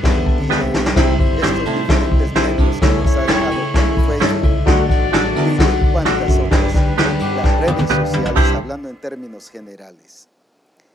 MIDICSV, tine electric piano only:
0, 0, Header, 1, 2, 480
1, 0, Start_track
1, 0, Key_signature, 0, "major"
1, 0, Tempo, 462606
1, 1002, Time_signature, 4, 2, 24, 8
1, 10091, End_track
2, 0, Start_track
2, 0, Title_t, "Tine electric piano"
2, 0, Program_c, 0, 4
2, 30, Note_on_c, 0, 59, 101
2, 34, Note_on_c, 0, 62, 93
2, 34, Note_on_c, 0, 67, 89
2, 34, Note_on_c, 0, 71, 84
2, 39, Note_on_c, 0, 76, 106
2, 273, Note_on_c, 0, 81, 77
2, 391, Note_off_c, 0, 59, 0
2, 392, Note_off_c, 0, 62, 0
2, 392, Note_off_c, 0, 67, 0
2, 393, Note_off_c, 0, 71, 0
2, 395, Note_off_c, 0, 76, 0
2, 500, Note_off_c, 0, 81, 0
2, 506, Note_on_c, 0, 59, 93
2, 510, Note_on_c, 0, 62, 79
2, 513, Note_on_c, 0, 79, 78
2, 514, Note_on_c, 0, 67, 78
2, 517, Note_on_c, 0, 71, 79
2, 519, Note_on_c, 0, 76, 96
2, 869, Note_off_c, 0, 59, 0
2, 871, Note_off_c, 0, 62, 0
2, 873, Note_off_c, 0, 67, 0
2, 874, Note_off_c, 0, 71, 0
2, 876, Note_off_c, 0, 76, 0
2, 964, Note_off_c, 0, 79, 0
2, 989, Note_on_c, 0, 60, 116
2, 993, Note_on_c, 0, 64, 101
2, 997, Note_on_c, 0, 67, 104
2, 1002, Note_on_c, 0, 72, 108
2, 1005, Note_on_c, 0, 76, 127
2, 1173, Note_off_c, 0, 60, 0
2, 1175, Note_off_c, 0, 64, 0
2, 1177, Note_off_c, 0, 67, 0
2, 1180, Note_off_c, 0, 72, 0
2, 1181, Note_off_c, 0, 76, 0
2, 1238, Note_on_c, 0, 60, 80
2, 1240, Note_on_c, 0, 64, 73
2, 1242, Note_on_c, 0, 67, 80
2, 1244, Note_on_c, 0, 72, 70
2, 1245, Note_on_c, 0, 76, 84
2, 1418, Note_off_c, 0, 60, 0
2, 1419, Note_off_c, 0, 64, 0
2, 1420, Note_off_c, 0, 67, 0
2, 1421, Note_off_c, 0, 72, 0
2, 1421, Note_off_c, 0, 76, 0
2, 1477, Note_on_c, 0, 60, 87
2, 1478, Note_on_c, 0, 64, 80
2, 1481, Note_on_c, 0, 67, 79
2, 1487, Note_on_c, 0, 72, 81
2, 1488, Note_on_c, 0, 74, 99
2, 1835, Note_off_c, 0, 60, 0
2, 1836, Note_off_c, 0, 64, 0
2, 1837, Note_off_c, 0, 67, 0
2, 1840, Note_off_c, 0, 72, 0
2, 1841, Note_off_c, 0, 74, 0
2, 1951, Note_on_c, 0, 64, 87
2, 1954, Note_on_c, 0, 60, 98
2, 1955, Note_on_c, 0, 67, 94
2, 1959, Note_on_c, 0, 72, 91
2, 1961, Note_on_c, 0, 76, 113
2, 2312, Note_off_c, 0, 64, 0
2, 2314, Note_off_c, 0, 60, 0
2, 2314, Note_off_c, 0, 67, 0
2, 2316, Note_off_c, 0, 72, 0
2, 2317, Note_off_c, 0, 76, 0
2, 2437, Note_on_c, 0, 60, 86
2, 2441, Note_on_c, 0, 64, 90
2, 2445, Note_on_c, 0, 67, 80
2, 2446, Note_on_c, 0, 72, 83
2, 2453, Note_on_c, 0, 76, 97
2, 2796, Note_off_c, 0, 60, 0
2, 2797, Note_off_c, 0, 64, 0
2, 2799, Note_off_c, 0, 67, 0
2, 2800, Note_off_c, 0, 72, 0
2, 2804, Note_off_c, 0, 76, 0
2, 2922, Note_on_c, 0, 61, 112
2, 2927, Note_on_c, 0, 64, 109
2, 2927, Note_on_c, 0, 69, 109
2, 2930, Note_on_c, 0, 73, 103
2, 2936, Note_on_c, 0, 76, 126
2, 3101, Note_off_c, 0, 61, 0
2, 3103, Note_off_c, 0, 64, 0
2, 3103, Note_off_c, 0, 69, 0
2, 3105, Note_off_c, 0, 73, 0
2, 3108, Note_off_c, 0, 76, 0
2, 3162, Note_on_c, 0, 61, 87
2, 3170, Note_on_c, 0, 69, 78
2, 3171, Note_on_c, 0, 64, 72
2, 3175, Note_on_c, 0, 73, 76
2, 3177, Note_on_c, 0, 76, 99
2, 3341, Note_off_c, 0, 61, 0
2, 3344, Note_off_c, 0, 69, 0
2, 3345, Note_off_c, 0, 64, 0
2, 3347, Note_off_c, 0, 73, 0
2, 3348, Note_off_c, 0, 76, 0
2, 3408, Note_on_c, 0, 61, 94
2, 3414, Note_on_c, 0, 73, 82
2, 3415, Note_on_c, 0, 64, 88
2, 3416, Note_on_c, 0, 69, 90
2, 3420, Note_on_c, 0, 79, 105
2, 3761, Note_off_c, 0, 61, 0
2, 3764, Note_off_c, 0, 73, 0
2, 3765, Note_off_c, 0, 64, 0
2, 3765, Note_off_c, 0, 69, 0
2, 3767, Note_off_c, 0, 79, 0
2, 3883, Note_on_c, 0, 61, 107
2, 3884, Note_on_c, 0, 64, 88
2, 3889, Note_on_c, 0, 69, 87
2, 3891, Note_on_c, 0, 73, 93
2, 3894, Note_on_c, 0, 74, 93
2, 3947, Note_off_c, 0, 74, 0
2, 3953, Note_on_c, 0, 76, 117
2, 4122, Note_on_c, 0, 83, 72
2, 4238, Note_off_c, 0, 61, 0
2, 4239, Note_off_c, 0, 64, 0
2, 4242, Note_off_c, 0, 69, 0
2, 4242, Note_off_c, 0, 73, 0
2, 4273, Note_off_c, 0, 76, 0
2, 4346, Note_off_c, 0, 83, 0
2, 4365, Note_on_c, 0, 61, 83
2, 4370, Note_on_c, 0, 64, 92
2, 4370, Note_on_c, 0, 69, 87
2, 4375, Note_on_c, 0, 81, 83
2, 4376, Note_on_c, 0, 73, 87
2, 4378, Note_on_c, 0, 76, 101
2, 4593, Note_off_c, 0, 81, 0
2, 4598, Note_off_c, 0, 76, 0
2, 4610, Note_on_c, 0, 76, 83
2, 4719, Note_off_c, 0, 61, 0
2, 4721, Note_off_c, 0, 64, 0
2, 4722, Note_off_c, 0, 69, 0
2, 4724, Note_off_c, 0, 73, 0
2, 4830, Note_off_c, 0, 76, 0
2, 4832, Note_on_c, 0, 62, 125
2, 4834, Note_on_c, 0, 66, 113
2, 4843, Note_on_c, 0, 74, 114
2, 4844, Note_on_c, 0, 69, 119
2, 4850, Note_on_c, 0, 78, 123
2, 5015, Note_off_c, 0, 62, 0
2, 5016, Note_off_c, 0, 66, 0
2, 5021, Note_off_c, 0, 69, 0
2, 5021, Note_off_c, 0, 74, 0
2, 5024, Note_off_c, 0, 78, 0
2, 5071, Note_on_c, 0, 62, 83
2, 5077, Note_on_c, 0, 66, 80
2, 5078, Note_on_c, 0, 69, 73
2, 5082, Note_on_c, 0, 78, 93
2, 5084, Note_on_c, 0, 74, 81
2, 5254, Note_off_c, 0, 62, 0
2, 5257, Note_off_c, 0, 66, 0
2, 5258, Note_off_c, 0, 69, 0
2, 5260, Note_off_c, 0, 78, 0
2, 5261, Note_off_c, 0, 74, 0
2, 5309, Note_on_c, 0, 62, 90
2, 5312, Note_on_c, 0, 66, 87
2, 5314, Note_on_c, 0, 69, 84
2, 5319, Note_on_c, 0, 74, 82
2, 5324, Note_on_c, 0, 80, 81
2, 5380, Note_on_c, 0, 81, 107
2, 5381, Note_off_c, 0, 80, 0
2, 5670, Note_off_c, 0, 62, 0
2, 5672, Note_off_c, 0, 66, 0
2, 5673, Note_off_c, 0, 69, 0
2, 5675, Note_off_c, 0, 74, 0
2, 5705, Note_off_c, 0, 81, 0
2, 5785, Note_on_c, 0, 62, 101
2, 5790, Note_on_c, 0, 66, 89
2, 5791, Note_on_c, 0, 69, 96
2, 5793, Note_on_c, 0, 74, 95
2, 5797, Note_on_c, 0, 78, 109
2, 6148, Note_off_c, 0, 62, 0
2, 6150, Note_off_c, 0, 66, 0
2, 6151, Note_off_c, 0, 69, 0
2, 6152, Note_off_c, 0, 74, 0
2, 6154, Note_off_c, 0, 78, 0
2, 6271, Note_on_c, 0, 62, 92
2, 6276, Note_on_c, 0, 66, 88
2, 6281, Note_on_c, 0, 69, 85
2, 6283, Note_on_c, 0, 74, 85
2, 6283, Note_on_c, 0, 78, 105
2, 6630, Note_off_c, 0, 62, 0
2, 6633, Note_off_c, 0, 66, 0
2, 6635, Note_off_c, 0, 69, 0
2, 6636, Note_off_c, 0, 74, 0
2, 6636, Note_off_c, 0, 78, 0
2, 6753, Note_on_c, 0, 62, 110
2, 6753, Note_on_c, 0, 67, 102
2, 6759, Note_on_c, 0, 71, 102
2, 6759, Note_on_c, 0, 79, 124
2, 6760, Note_on_c, 0, 74, 114
2, 6934, Note_off_c, 0, 62, 0
2, 6934, Note_off_c, 0, 67, 0
2, 6937, Note_off_c, 0, 71, 0
2, 6937, Note_off_c, 0, 74, 0
2, 6937, Note_off_c, 0, 79, 0
2, 6996, Note_on_c, 0, 62, 87
2, 7002, Note_on_c, 0, 67, 79
2, 7007, Note_on_c, 0, 71, 80
2, 7008, Note_on_c, 0, 74, 76
2, 7014, Note_on_c, 0, 79, 97
2, 7175, Note_off_c, 0, 62, 0
2, 7178, Note_off_c, 0, 67, 0
2, 7180, Note_off_c, 0, 71, 0
2, 7181, Note_off_c, 0, 74, 0
2, 7184, Note_off_c, 0, 79, 0
2, 7236, Note_on_c, 0, 62, 98
2, 7243, Note_on_c, 0, 67, 81
2, 7243, Note_on_c, 0, 74, 86
2, 7244, Note_on_c, 0, 71, 77
2, 7251, Note_on_c, 0, 79, 98
2, 7592, Note_off_c, 0, 62, 0
2, 7595, Note_off_c, 0, 67, 0
2, 7596, Note_off_c, 0, 71, 0
2, 7596, Note_off_c, 0, 74, 0
2, 7599, Note_off_c, 0, 79, 0
2, 7720, Note_on_c, 0, 62, 92
2, 7722, Note_on_c, 0, 71, 88
2, 7724, Note_on_c, 0, 67, 90
2, 7729, Note_on_c, 0, 74, 90
2, 7730, Note_on_c, 0, 79, 110
2, 8074, Note_off_c, 0, 62, 0
2, 8074, Note_off_c, 0, 71, 0
2, 8075, Note_off_c, 0, 67, 0
2, 8078, Note_off_c, 0, 74, 0
2, 8079, Note_off_c, 0, 79, 0
2, 8198, Note_on_c, 0, 62, 92
2, 8199, Note_on_c, 0, 67, 80
2, 8201, Note_on_c, 0, 79, 76
2, 8204, Note_on_c, 0, 69, 70
2, 8207, Note_on_c, 0, 74, 80
2, 8207, Note_on_c, 0, 77, 96
2, 8258, Note_off_c, 0, 69, 0
2, 8258, Note_on_c, 0, 71, 77
2, 8422, Note_off_c, 0, 79, 0
2, 8436, Note_on_c, 0, 83, 80
2, 8552, Note_off_c, 0, 62, 0
2, 8553, Note_off_c, 0, 67, 0
2, 8557, Note_off_c, 0, 74, 0
2, 8557, Note_off_c, 0, 77, 0
2, 8582, Note_off_c, 0, 71, 0
2, 8660, Note_off_c, 0, 83, 0
2, 8673, Note_on_c, 0, 67, 86
2, 8674, Note_on_c, 0, 76, 77
2, 8674, Note_on_c, 0, 79, 90
2, 8677, Note_on_c, 0, 72, 73
2, 8898, Note_off_c, 0, 67, 0
2, 8898, Note_off_c, 0, 76, 0
2, 8898, Note_off_c, 0, 79, 0
2, 8900, Note_off_c, 0, 72, 0
2, 10091, End_track
0, 0, End_of_file